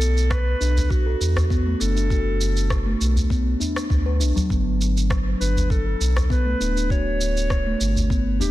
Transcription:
0.00 0.55 B1 loud
0.00 0.29 B3 medium
0.00 0.32 A4 loud
0.00 shaker medium
0.17 shaker soft
0.30 0.92 B4 loud
0.30 kick medium
0.30 cross-stick medium
0.30 shaker soft
0.61 1.15 B1 medium
0.61 1.05 D4 medium
0.61 shaker medium
0.77 udu medium
0.77 shaker soft
0.90 1.82 F#4 medium
0.90 kick loud
0.90 shaker soft
1.06 1.20 A4 medium
1.21 1.75 E2 medium
1.21 shaker medium
1.36 cross-stick medium
1.36 udu medium
1.36 shaker soft
1.50 1.65 B3 loud
1.50 kick loud
1.50 shaker soft
1.66 1.79 A3 medium
1.80 2.95 F#1 medium
1.80 1.95 D4 medium
1.80 3.00 A4 loud
1.80 shaker medium
1.96 2.09 D4 medium
1.96 shaker soft
2.10 2.69 F#4 medium
2.10 kick loud
2.10 shaker soft
2.41 shaker medium
2.57 shaker soft
2.70 kick loud
2.70 cross-stick medium
2.70 shaker soft
2.86 3.29 A3 medium
3.01 3.55 B1 medium
3.01 shaker medium
3.16 udu loud
3.16 shaker soft
3.30 3.45 B3 medium
3.30 kick loud
3.30 shaker soft
3.60 3.75 D4 loud
3.60 udu medium
3.60 shaker medium
3.76 cross-stick medium
3.76 shaker soft
3.90 4.22 D2 loud
3.90 kick loud
3.90 shaker soft
4.06 4.20 B4 loud
4.20 4.32 B1 medium
4.20 4.35 D4 loud
4.20 shaker medium
4.36 4.44 F#3 loud
4.36 udu medium
4.36 shaker soft
4.50 5.35 G1 loud
4.50 5.09 B3 medium
4.50 kick loud
4.50 shaker soft
4.81 shaker medium
4.97 shaker soft
5.10 kick loud
5.10 cross-stick medium
5.10 shaker soft
5.40 5.95 G1 medium
5.40 5.85 D4 medium
5.40 5.68 B4 medium
5.40 shaker medium
5.56 udu medium
5.56 shaker soft
5.70 6.27 A4 medium
5.70 kick loud
5.70 shaker soft
5.86 6.00 A4 medium
6.00 6.55 B1 loud
6.00 shaker medium
6.17 cross-stick medium
6.17 udu medium
6.17 shaker soft
6.30 6.45 B3 medium
6.30 6.87 B4 medium
6.30 kick loud
6.30 shaker soft
6.46 6.59 A3 medium
6.60 7.75 D1 loud
6.60 6.75 D4 medium
6.60 shaker medium
6.76 6.89 D4 medium
6.76 shaker soft
6.90 7.49 F#4 medium
6.90 8.07 C#5 loud
6.90 kick loud
6.90 shaker soft
7.21 shaker medium
7.37 shaker soft
7.50 kick loud
7.50 cross-stick medium
7.50 shaker soft
7.66 8.09 A3 medium
7.80 8.42 G1 medium
7.80 shaker medium
7.96 udu medium
7.96 shaker soft
8.10 8.25 B3 medium
8.10 kick loud
8.10 shaker soft
8.39 8.50 D1 medium
8.39 8.50 D4 loud
8.39 8.50 G4 medium
8.39 udu medium
8.39 shaker medium

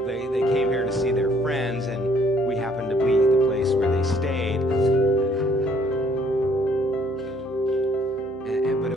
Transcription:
0.00 0.48 C2 medium
0.00 0.48 G2 soft
0.00 0.47 C4 soft
0.00 0.19 G4 soft
0.00 0.47 C5 soft
0.00 0.47 E5 soft
0.20 0.86 G4 medium
0.41 3.02 B1 medium
0.41 1.50 F5 medium
0.64 1.29 D5 medium
0.87 2.57 D4 medium
0.87 1.94 G4 medium
1.07 3.03 B2 medium
1.30 1.73 D5 medium
1.51 2.36 F5 medium
1.75 2.14 D5 medium
1.95 2.79 G4 medium
2.15 2.57 D5 medium
2.37 3.04 F5 medium
2.57 3.03 D4 medium
2.57 3.04 D5 medium
2.80 3.39 G4 medium
3.00 3.88 C2 medium
3.00 3.87 E5 medium
3.19 4.03 C5 medium
3.41 3.87 G4 medium
3.61 3.86 G2 medium
3.82 4.73 F2 medium
3.82 4.69 F5 medium
4.04 4.73 C5 medium
4.25 4.73 A4 medium
4.49 4.74 C3 medium
4.70 5.70 G2 medium
4.70 5.70 F5 medium
4.93 5.70 B4 medium
5.17 6.15 G4 medium
5.39 5.69 D3 medium
5.66 8.66 C2 medium
5.66 6.92 E5 medium
5.91 6.65 C5 medium
6.17 8.16 C4 soft
6.17 7.43 G4 medium
6.42 8.66 G2 soft
6.66 7.17 C5 medium
6.93 7.92 E5 medium
7.18 7.67 C5 soft
7.45 8.39 G4 soft
7.68 8.16 C5 soft
7.94 8.94 E5 soft
8.17 8.84 C4 soft
8.17 8.94 C5 soft
8.40 8.66 G4 medium
8.64 8.94 A1 medium
8.85 8.94 C4 medium

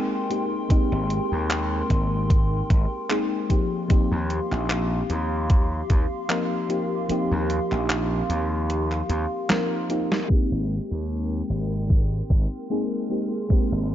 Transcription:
0.00 0.26 G#3 medium
0.00 0.26 A#3 medium
0.00 0.26 C4 medium
0.00 0.26 D#4 medium
0.00 0.26 G#4 loud
0.00 3.46 A#4 medium
0.00 3.46 G5 medium
0.00 3.46 C6 medium
0.30 0.66 G#3 medium
0.30 0.66 A#3 medium
0.30 0.66 C4 medium
0.30 0.66 D#4 medium
0.30 0.66 G4 medium
0.30 closed hi-hat medium
0.69 3.05 G#3 loud
0.69 3.06 A#3 medium
0.69 3.06 C4 medium
0.69 3.06 D#4 medium
0.69 3.07 G4 loud
0.69 muted slap bass stroke soft
0.69 kick loud
0.69 closed hi-hat medium
0.92 1.18 G#1 loud
1.10 closed hi-hat medium
1.32 1.81 D#2 medium
1.50 clap loud
1.50 closed hi-hat medium
1.90 2.61 G#1 medium
1.90 kick medium
1.90 closed hi-hat medium
2.30 kick loud
2.30 closed hi-hat medium
2.70 2.85 G#1 medium
2.70 kick loud
2.70 closed hi-hat medium
3.09 3.46 G#3 medium
3.09 3.46 A#3 medium
3.09 3.46 C4 medium
3.09 3.46 D#4 medium
3.09 3.46 G#4 medium
3.09 clap loud
3.09 closed hi-hat medium
3.49 3.85 F3 medium
3.49 3.86 A#3 medium
3.49 3.86 C4 medium
3.49 3.86 D#4 medium
3.49 10.26 G4 medium
3.49 3.86 G4 medium
3.49 10.26 F5 medium
3.49 10.26 C6 medium
3.49 kick medium
3.49 closed hi-hat medium
3.88 6.25 F3 medium
3.88 6.25 A#3 medium
3.88 6.26 C4 medium
3.88 6.26 D#4 medium
3.88 6.26 G4 loud
3.88 muted slap bass stroke soft
3.88 kick loud
3.88 closed hi-hat medium
4.12 4.38 D#2 loud
4.30 closed hi-hat medium
4.52 5.01 A#1 loud
4.52 clap soft
4.70 clap loud
4.70 closed hi-hat medium
5.10 5.81 D#2 medium
5.10 closed hi-hat medium
5.50 kick loud
5.50 closed hi-hat medium
5.90 6.05 D#2 medium
5.90 kick loud
5.90 closed hi-hat medium
6.29 6.65 F3 medium
6.29 6.65 A#3 medium
6.29 6.65 C4 medium
6.29 6.66 D#4 medium
6.29 6.66 A#4 loud
6.29 clap loud
6.29 closed hi-hat medium
6.69 7.05 F3 medium
6.69 7.05 A#3 medium
6.69 7.05 C4 medium
6.69 7.06 D#4 medium
6.69 7.06 G4 medium
6.69 closed hi-hat medium
7.08 9.45 F3 medium
7.08 9.45 A#3 medium
7.08 9.46 C4 medium
7.08 9.46 D#4 medium
7.08 9.47 G4 loud
7.08 muted slap bass stroke soft
7.08 closed hi-hat medium
7.32 7.58 D#2 loud
7.50 closed hi-hat medium
7.72 8.21 A#1 loud
7.72 clap soft
7.90 clap loud
7.90 closed hi-hat medium
8.30 9.01 D#2 medium
8.30 closed hi-hat medium
8.70 closed hi-hat medium
8.91 clap soft
8.91 closed hi-hat soft
9.09 9.25 D#2 medium
9.09 closed hi-hat medium
9.49 9.85 F3 medium
9.49 9.86 A#3 medium
9.49 9.86 C4 medium
9.49 9.86 D#4 medium
9.49 9.86 A#4 loud
9.49 snare loud
9.49 clap loud
9.49 closed hi-hat medium
9.89 10.25 F3 medium
9.89 10.26 A#3 medium
9.89 10.26 C4 medium
9.89 10.26 D#4 medium
9.89 10.26 G4 medium
9.89 closed hi-hat medium
10.12 snare medium
10.28 12.65 G#3 medium
10.28 12.65 A#3 medium
10.28 12.66 C4 medium
10.28 12.66 D#4 medium
10.28 12.66 G4 loud
10.28 13.94 A#4 medium
10.28 13.47 G5 medium
10.28 13.94 C6 medium
10.28 muted slap bass stroke soft
10.28 kick loud
10.28 crash medium
10.52 10.78 G#1 loud
10.91 11.41 D#2 medium
11.50 12.21 G#1 medium
11.90 kick loud
12.30 12.45 G#1 medium
12.30 kick loud
12.70 13.06 G#3 medium
12.70 13.06 A#3 medium
12.70 13.06 C4 medium
12.70 13.06 D#4 medium
12.70 13.06 G#4 medium
13.09 13.46 G#3 medium
13.09 13.46 A#3 medium
13.09 13.46 C4 medium
13.09 13.46 D#4 medium
13.09 13.46 G4 medium
13.49 13.94 G#3 medium
13.49 13.94 A#3 medium
13.49 13.94 C4 medium
13.49 13.94 D#4 medium
13.49 13.94 G4 loud
13.49 13.94 F5 medium
13.49 muted slap bass stroke soft
13.49 kick loud
13.72 13.94 G#1 medium

